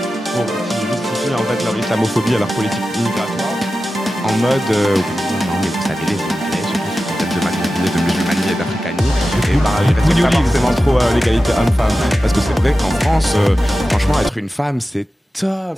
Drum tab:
CC |--------------------------------|--------------------------------|--------------------------------|--------------------------------|
HH |x-x-o-x-x-x-o-x-x-x-o-x-x-x-o-x-|x-x-o-x-x-x-o-x-x-x-o-x-x-x-o-x-|x-x-o-x-x-x-o-x-x-x-o-x-x-x-o-x-|x-x-o-x-x-x-o-x-x-x-o-x-x-x-o-x-|
CP |--------------------------------|--------------------------------|--------------------------------|--------------------------------|
SD |--------------------------------|o-------o-------o-------o-------|o-------o-------o-------o-------|o---o---o---o---o---o---o---o---|
BD |--------------------------------|--------------------------------|--------------------------------|--------------------------------|

CC |--------------------------------|x-------------------------------|--------------------------------|--------------------------------|
HH |x-x-o-x-x-x-o-x-x-x-o-x---------|x-x-o-x-x-x-o-x-x-x-o-x-x-x-o-x-|x-x-o-x-x-x-o-x-x-x-o-x-x-x-o-x-|x-x-o-x-x-x-o-x-x-x-o-x-x-x-o-x-|
CP |--------------------------------|--------x---------------x-------|--------x---------------x-------|--------x---------------x-------|
SD |o-o-o-o-o-o-o-o-oooooooo--------|--------------------------------|--------------------------------|--------------------------------|
BD |--------------------------------|o-------o-------o-------o-------|o-------o-------o-------o-------|o-------o-------o-------o-------|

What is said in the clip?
pour qui justifient en fait leur islamophobie à leur politique migratoire en mode euh, oui non mais vous savez les immigrés surtout ceux qui viennent de Maghrébie et de musulmanie et d'Africanie et ben ils respectent pas forcément trop euh, l'égalité homme-femme. Parce que c'est vrai qu'en France franchement être une femme c'est top.